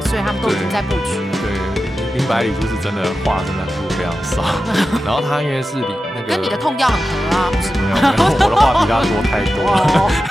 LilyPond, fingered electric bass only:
\new Staff \with { instrumentName = "Fingered electric bass" } { \clef bass \time 4/4 \key g \mixolydian \tempo 4 = 140 c,4 g,8. c,8. g,8 r16 c,8. | c,4 g,8. c,8. g,8 r16 c,16 d,8~ | d,4 a,,8. d,8. a,,8 r16 d,8. | r1 |
g,,4~ g,,16 f,,8. g,8 b,,16 r16 g,,8 d,16 r16 | g,,4~ g,,16 f,,8. g,8 b,,16 r16 g,,8 fis,,16 r16 | }